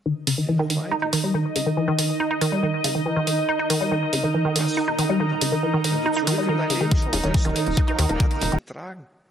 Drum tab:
HH |--o---o---o---o-|--o---o---o---o-|--o---o---o---o-|--o---o---o---o-|
BD |----------------|----------------|----------------|----------------|

HH |xxoxxxoxxxoxxxox|
BD |o---o---o---o---|